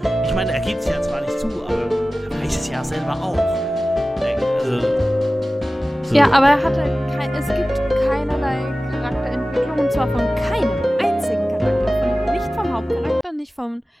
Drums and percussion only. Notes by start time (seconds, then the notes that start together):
0.03 kick, snare
0.24 cross-stick, snare
0.45 snare
0.65 kick, snare
0.86 kick, cross-stick, snare
1.07 snare
1.28 snare
1.48 kick, snare
1.69 kick, cross-stick, snare
1.90 snare
2.10 snare
2.31 kick, cross-stick, snare
2.52 kick, snare
2.72 snare
2.92 cross-stick, snare
3.13 kick, snare
3.33 kick, snare
3.55 cross-stick, snare
3.75 snare
3.96 kick, snare
4.17 kick, cross-stick, snare
4.38 snare
4.58 snare
4.79 kick, snare
4.99 kick, cross-stick, snare
5.20 snare
5.41 snare
5.61 kick, cross-stick, snare
5.81 kick, snare
6.03 snare
6.23 cross-stick, snare
6.44 kick, snare